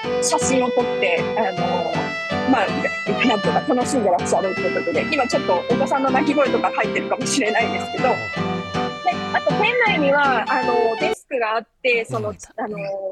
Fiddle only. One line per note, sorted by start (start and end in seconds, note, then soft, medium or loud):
0.05 0.29 B4 loud
0.30 1.44 B4 medium
1.42 1.94 F5 medium
1.93 2.31 E5 loud
2.30 2.69 D5 medium
2.68 3.08 E5 loud
3.06 3.82 D5 medium
4.35 4.45 D5 medium
4.44 4.95 E5 medium
4.95 5.33 E5 medium
5.32 5.58 D5 medium
5.57 5.94 C5 medium
5.95 6.07 A4 medium
6.07 6.33 A#4 medium
6.31 6.46 D5 medium
6.45 7.21 C5 medium
7.46 7.98 F5 loud
7.96 8.34 E5 loud
8.33 10.23 D5 loud
10.47 10.99 A5 medium
10.97 11.13 F#5 medium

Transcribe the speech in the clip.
写真を撮って、あの、まあ、なんとか楽しんでらっしゃるということで、今ちょっとお子さんの泣き声とか入ってるかもしれないですけど、はあと店内には、あの、デスクがあって、そのうん、あの、